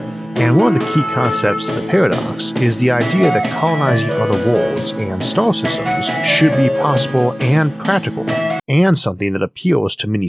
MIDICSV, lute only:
0, 0, Header, 1, 2, 480
1, 0, Start_track
1, 0, Key_signature, 3, "major"
1, 0, Tempo, 439883
1, 875, Time_signature, 6, 3, 24, 8
1, 9381, End_track
2, 0, Start_track
2, 0, Title_t, "Lute"
2, 0, Program_c, 0, 24
2, 406, Note_on_c, 0, 40, 65
2, 641, Note_off_c, 0, 40, 0
2, 645, Note_on_c, 0, 42, 90
2, 878, Note_on_c, 0, 45, 90
2, 888, Note_off_c, 0, 42, 0
2, 1795, Note_off_c, 0, 45, 0
2, 3286, Note_on_c, 0, 52, 78
2, 3523, Note_on_c, 0, 54, 94
2, 3530, Note_off_c, 0, 52, 0
2, 3769, Note_off_c, 0, 54, 0
2, 3771, Note_on_c, 0, 52, 93
2, 3990, Note_off_c, 0, 52, 0
2, 4003, Note_on_c, 0, 52, 94
2, 4232, Note_off_c, 0, 52, 0
2, 4236, Note_on_c, 0, 50, 75
2, 4484, Note_on_c, 0, 47, 81
2, 4485, Note_off_c, 0, 50, 0
2, 4705, Note_off_c, 0, 47, 0
2, 4725, Note_on_c, 0, 47, 69
2, 4966, Note_on_c, 0, 49, 73
2, 4970, Note_off_c, 0, 47, 0
2, 5186, Note_off_c, 0, 49, 0
2, 6173, Note_on_c, 0, 52, 80
2, 6402, Note_on_c, 0, 54, 96
2, 6414, Note_off_c, 0, 52, 0
2, 6645, Note_on_c, 0, 52, 96
2, 6648, Note_off_c, 0, 54, 0
2, 6813, Note_off_c, 0, 52, 0
2, 6826, Note_on_c, 0, 52, 55
2, 6883, Note_off_c, 0, 52, 0
2, 6893, Note_on_c, 0, 50, 76
2, 7121, Note_off_c, 0, 50, 0
2, 7126, Note_on_c, 0, 49, 75
2, 7360, Note_off_c, 0, 49, 0
2, 7373, Note_on_c, 0, 49, 74
2, 7505, Note_off_c, 0, 49, 0
2, 7521, Note_on_c, 0, 49, 67
2, 7878, Note_off_c, 0, 49, 0
2, 9039, Note_on_c, 0, 52, 77
2, 9275, Note_on_c, 0, 54, 97
2, 9285, Note_off_c, 0, 52, 0
2, 9381, Note_off_c, 0, 54, 0
2, 9381, End_track
0, 0, End_of_file